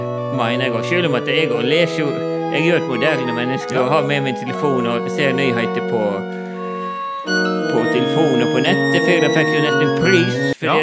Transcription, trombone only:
0.00 1.05 B2 medium
1.04 1.71 D3 medium
1.72 3.47 E3 medium
3.79 4.50 G#3 medium
4.48 6.95 F#3 medium
7.27 7.64 F#3 medium
7.62 7.98 E3 medium
7.96 8.33 C#3 medium
8.31 8.65 D#3 medium
8.65 8.99 C#3 medium
9.00 9.33 E3 medium
9.35 9.70 D#3 medium
9.69 10.02 C#3 medium
10.03 10.39 B2 medium
10.37 10.53 C#3 medium

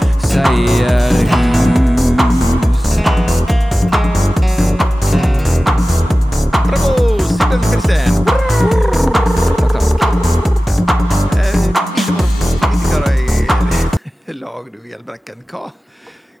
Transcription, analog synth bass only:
0.23 0.40 A1 loud
0.67 0.84 A1 medium
1.10 1.27 G1 loud
1.54 1.71 A1 loud
1.97 2.14 E1 loud
2.41 2.58 E1 medium
2.84 3.01 D1 medium
3.28 3.44 E1 loud
3.71 3.88 G1 loud
4.15 4.31 G1 loud
4.58 4.75 G1 loud
5.02 5.18 G1 medium
5.45 5.62 E1 loud
5.89 6.05 E1 medium
6.32 6.49 D1 loud
6.76 6.92 E1 loud
7.19 7.36 A1 loud
7.63 7.79 A1 medium
8.06 8.23 G1 loud
8.50 8.66 A1 loud
8.93 9.10 E1 loud
9.37 9.53 E1 medium
9.80 9.97 D1 medium
10.24 10.40 E1 loud
10.67 10.84 G1 loud
11.11 11.27 G1 medium
11.54 11.71 G1 loud
12.41 12.57 E1 loud
12.84 13.01 E1 loud
13.28 13.44 D1 loud
13.71 13.88 E1 loud

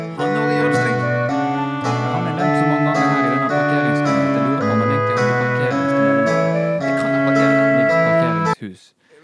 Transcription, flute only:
0.19 0.98 B4 medium
1.01 1.30 D5 medium
1.29 1.56 F#5 medium
1.57 1.63 A5 medium
1.85 1.91 G#5 medium
2.14 2.20 F#5 medium
2.41 3.49 E5 loud
3.50 4.61 D5 medium
4.60 5.72 B4 medium
5.71 6.53 C#5 loud
6.53 6.80 D5 loud
6.81 8.19 E5 loud
8.46 8.54 A5 loud

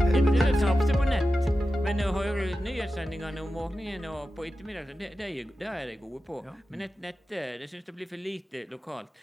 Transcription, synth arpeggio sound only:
0.00 0.06 F5 medium
0.14 0.22 G#4 medium
0.27 0.32 G#4 medium
0.40 0.46 F5 medium
0.54 0.62 G#5 medium
0.67 0.72 F5 medium
0.80 0.88 G#4 medium
0.93 0.99 G#4 medium
1.07 1.12 F5 medium
1.20 1.28 G#5 medium
1.34 1.39 F5 medium
1.47 1.55 G#4 medium
1.60 1.65 G#4 medium
1.74 1.79 F5 medium
1.87 1.95 G#5 medium
2.00 2.05 F5 medium
2.14 2.21 G#4 medium
2.27 2.32 G#4 medium
2.40 2.45 F5 medium
2.53 2.61 G#5 medium
2.67 2.72 F5 medium
2.80 2.87 G#4 medium
2.93 2.98 G#4 medium
3.06 3.11 D#5 medium
3.19 3.27 G#5 medium
3.33 3.38 D#5 medium
3.46 3.54 G#4 medium
3.60 3.65 G#4 medium
3.73 3.78 D#5 medium
3.86 3.94 G#5 medium
3.99 4.04 D#5 medium
4.12 4.20 G#4 medium
4.25 4.31 G#4 medium
4.39 4.44 D#5 medium
4.52 4.60 G#5 medium
4.65 4.71 D#5 medium
4.79 4.86 G#4 medium
4.92 4.97 G#4 medium
5.05 5.11 D#5 medium
5.19 5.26 G#5 medium
5.32 5.37 D#5 medium
5.45 5.53 G#4 medium
5.58 5.63 G#4 medium
5.72 5.77 D#5 medium
5.85 5.93 G#5 medium
5.98 6.03 D#5 medium
6.11 6.19 G#4 medium
6.25 6.30 G#4 medium
6.38 6.43 D#5 medium
6.51 6.56 A#5 medium
6.64 6.68 A#5 medium
6.78 6.83 G#5 medium
6.91 6.94 A#5 medium
7.04 7.10 G#4 medium
7.18 7.23 A#4 medium

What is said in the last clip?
eh, Det, det, det taper seg på nett. Men å høre nyhetssendingene om morgenen og på ettermiddagen, det, det, det er de gode på. Ja. Men nett, nettet det syns jeg blir for lite lokalt.